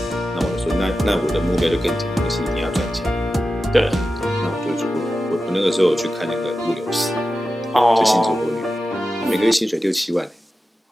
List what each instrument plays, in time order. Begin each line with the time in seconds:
Already playing: grand piano A#2 A#3 F4 D5, string section F3 A#3 D4
0.10 upright bass A#1, grand piano A#3 F4 A#4, closed hi-hat
0.40 upright bass A#1, grand piano A#3 F4 D5, kick, snare, closed hi-hat
0.69 upright bass A#1, grand piano A#3 F4 D5, closed hi-hat, floor tom
0.98 upright bass A#1, grand piano A#3 F4 G#4, kick, closed hi-hat
1.28 upright bass G#1, grand piano A#3 F4 D5, closed hi-hat
1.57 upright bass A#1, grand piano A#3 F4 D5, kick, snare, closed hi-hat
1.73 floor tom
1.87 upright bass G#1, grand piano A#3 F4 D5, closed hi-hat
2.17 upright bass A#1, grand piano A#2 A#3 F4 G#4, kick, closed hi-hat
2.46 upright bass A#1, grand piano A#3 F4 D5, closed hi-hat
2.75 upright bass A#1, grand piano A#3 F4 D5, kick, snare, closed hi-hat
3.04 upright bass A#1, grand piano A#3 F4 F5, closed hi-hat, floor tom
3.33 upright bass A#1, grand piano A#3 F4 G4, kick, closed hi-hat
3.63 upright bass G#1, grand piano A#3 F4 F5, closed hi-hat
3.92 upright bass A#1, grand piano A#3 F4 A#4, kick, snare, closed hi-hat
4.08 floor tom
4.21 upright bass G#1, grand piano A#3 F4 A#4, violin section F4, closed hi-hat
4.51 grand piano A#2 A#3 F4 D5, violin section D4
4.80 grand piano A#3 F4 G#4
4.98 violin section C4
5.10 grand piano A#3 F4 D5
5.39 grand piano A#3 F4 D5, violin section A#3
5.69 grand piano A#3 F4 D5, violin section A#3
5.98 grand piano A#3 F4 D5
6.27 grand piano A#3 F4 D5
6.57 grand piano A#3 F4 D5, violin section F4
6.86 grand piano A#2 A#3 F4 G4, violin section D4
7.15 grand piano A#3 F4 D5
7.32 violin section C4
7.44 grand piano A#3 F4 D5
7.74 grand piano A#3 F4 D5, violin section A#3
8.04 grand piano A#3 F4 D5, violin section A#3
8.34 grand piano A#3 F4 A#4
8.63 grand piano A#3 F4 D5, violin section A#3
8.92 grand piano G2 G3 F4 A#4, violin section F4
9.24 violin section D4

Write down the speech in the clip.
那我就说，那那我的目标就更简单，就是一定要赚钱对，那我就去我我我那个时候我去看那个物流师，哦就新竹货运，每个月薪水六七万耶，